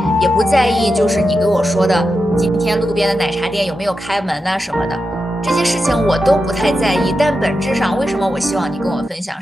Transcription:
X:1
M:6/8
L:1/16
Q:3/8=53
K:Bb
V:1 name="Flute"
a2 g2 f d e2 d B c A | B6 z6 | z12 | z12 |]
V:2 name="Grand piano"
z12 | z12 | [Bb]4 [cc']2 [dd']2 [Gg]2 [Aa]2 | [Bb]8- [Bb]2 z2 |]
V:3 name="Grand piano" clef=bass
E,, B G, A, G, A, F,, A F, G, F, G, | [B,,,F,DB]12 | B,,,2 F,2 [DF]2 A,,,2 ^F,2 [CD]2 | G,,,2 G,2 B,2 G2 D2 B,2 |]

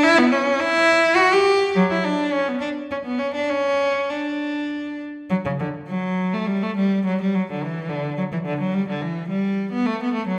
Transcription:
X:1
M:3/4
L:1/16
Q:1/4=105
K:D
V:1 name="Cello"
E B, C2 E4 F G3 | F, E D2 C B, D2 C B, C D | C4 D6 z2 | F, C, D,2 F,3 A, G, A, G,2 |
F, G, F, D, E,2 D,2 F, E, D, F, | G, D, E,2 G,3 B, A, B, A, F, |]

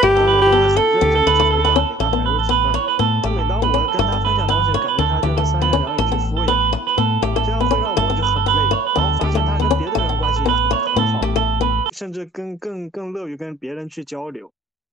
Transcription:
X:1
M:4/4
L:1/16
Q:"Swing 16ths" 1/4=120
K:Amix
V:1 name="Clean electric guitar"
z A B2 A2 A2 G A B2 A B A z | A2 B A B2 c B A2 G A2 B2 A | A2 B A B2 c B A2 G A2 B2 A | A2 z A B2 z B A2 G A2 B2 A |
A2 B A B2 c B A2 G A2 B2 A | A2 B A B2 c B A2 G A2 B2 A |]
V:2 name="Alto saxophone"
G3 G3 A8 z2 | z16 | z16 | z16 |
z16 | z16 |]
V:3 name="Steel-string acoustic guitar"
A, B,2 z B,2 A,2 B,2 A, A,2 B, C2 | A, B,2 z B,2 A,2 B,2 A, z2 B, C2 | A, B,2 z B,2 A,2 z2 A, A,2 B, C2 | A, B,2 z B,2 A,2 B,2 A, A,2 B, C2 |
A, B,2 z B,2 A,2 B,2 A, A,2 B, C2 | A, B,2 z B,2 A,2 B,2 A, A,2 B, z2 |]
V:4 name="Fingered electric bass" clef=bass
G,,,8 D,,2 D,,6 | A,,,8 A,,2 A,,,6 | G,,,8 D,,2 D,,6 | A,,,8 A,,2 A,,,6 |
G,,,8 D,,2 D,,6 | A,,,8 A,,2 A,,,6 |]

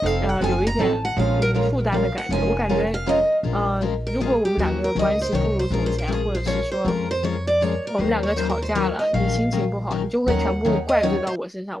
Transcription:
X:1
M:3/4
L:1/16
Q:"Swing" 1/4=158
K:Bbm
V:1 name="Steel-string acoustic guitar"
f2 g2 a2 b2 =a2 g2 | f2 B2 z4 f2 g2 | a6 f2 e3 z | z6 B2 A2 =G2 |
G2 B2 e2 c2 d2 c2 | (3B2 c2 B2 A2 c2 d2 c2 | B2 c2 d2 =d2 _d2 B2 | c2 d2 (3c2 B2 c2 d2 e2 |
f6 z6 | g6 e2 d2 c2 |]
V:2 name="Steel-string acoustic guitar"
[F,CE=A]2 z2 [F,CEA] z3 [F,CEA] z3 | [F,A,DFB]2 z2 [F,A,DFB] z3 [F,A,DFB] z3 | [F,A,DFB]2 z2 [F,A,DFB] z3 [F,A,DFB] z3 | [F,A,DFB]2 z2 [F,A,DFB] z3 [F,A,DFB] z3 |
[E,G,DEB]2 z2 [E,G,DEB] z3 [E,G,DEB] z3 | [F,A,DFB]2 z2 [F,A,DFB] z3 [F,A,DFB] z3 | [F,A,DFB]2 z2 [F,A,DFB] z3 [F,A,DFB] z3 | [E,G,DEB]2 z2 [E,G,DEB] z3 [E,G,DEB] z3 |
[E,G,DEB]2 z2 [E,G,DEB] z3 [E,G,DEB] z3 | [E,G,DEB]2 z2 [E,G,DEB] z3 [E,G,DEB] z3 |]
V:3 name="Steel-string acoustic guitar"
[F,CE=A]2 z2 [F,CEA] z3 [F,CEA] z3 | [F,A,DFB]2 z2 [F,A,DFB] z3 [F,A,DFB] z3 | [F,A,DFB]2 z2 [F,A,DFB] z3 [F,A,DFB] z3 | z12 |
z12 | z12 | z12 | z12 |
z12 | [E,G,DEB]2 z2 [E,G,DEB] z3 [E,G,DEB] z3 |]
V:4 name="Upright bass" clef=bass
F,,,4 G,,,4 =A,,,4 | B,,,12 | F,,,12 | B,,,12 |
E,,4 D,,4 C,,4 | B,,,12 | F,,12 | E,,12 |
B,,,12 | E,,12 |]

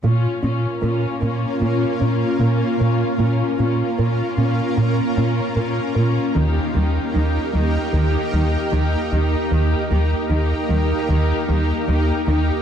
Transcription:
X:1
M:4/4
L:1/8
Q:1/4=76
K:Ebm
V:1 name="Ambient pad"
[B,DFB]8 | [B,DFB]8 | [B,E=GB]8 | [B,E=GB]8 |]
V:2 name="Viola section"
[DF] [DF] [DF] [DF] [DF] [DF] [DF] [DF] | [DF] [DF] [DF] [DF] [DF] [DF] [DF] [DF] | [E=G] [EG] [EG] [EG] [EG] [EG] [EG] [EG] | [E=G] [EG] [EG] [EG] [EG] [EG] [EG] [EG] |]
V:3 name="Synth arpeggio sound"
B, D B D B, D B B | B, D B D B, D B B | E, =G, E G, E, G, E E | E, =G, E G, E, G, E E |]
V:4 name="Cello section" clef=bass
B,, B,, B,, B,, B,, B,, B,, B,, | B,, B,, B,, B,, B,, B,, B,, B,, | E, E, E, E, E, E, E, E, | E, E, E, E, E, E, E, E, |]
V:5 name="Analog synth bass" clef=bass
B,, B,, B,, B,, B,, B,, B,, B,, | B,, B,, B,, B,, B,, B,, B,, B,, | E,, E,, E,, E,, E,, E,, E,, E,, | E,, E,, E,, E,, E,, E,, E,, E,, |]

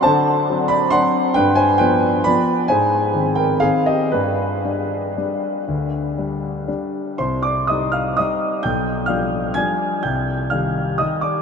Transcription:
X:1
M:3/4
L:1/8
Q:1/4=126
K:Cm
V:1 name="Grand piano"
[c=a]3 [d=b] [^fc']2 | [=Bg] [ca] [Bg]2 [d=b]2 | [ca]3 [Bg] [Af] [Ge] | [D=B]6- |
[D=B]4 z2 | [cc'] [dd'] [ee'] [ff'] [ee']2 | [gg']2 [ff']2 [aa']2 | [gg']2 [ff']2 [ee'] [dd'] |]
V:2 name="Grand piano" clef=bass
D,2 [^F,CD]2 [F,CD]2 | G,,2 [F,=B,D]2 [F,B,D]2 | A,,2 [E,C]2 [E,C]2 | G,,2 [G,D]2 [G,D]2 |
D,,2 [G,D]2 [G,D]2 | C,,2 [G,E]2 [G,E]2 | =B,,,2 [F,G,D]2 [F,G,D]2 | C,,2 [E,G,G]2 [E,G,G]2 |]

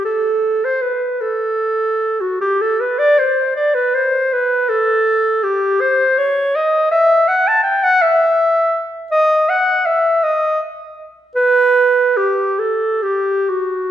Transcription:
X:1
M:6/8
L:1/16
Q:3/8=53
K:Ador
V:1 name="Clarinet"
A3 c B2 A4- A F | G A B d c2 d B c2 B2 | A4 G2 c2 ^c2 ^d2 | e2 f a g f e4- e z |
^d2 f2 e2 d2 z4 | B4 G2 A2 G2 F2 |]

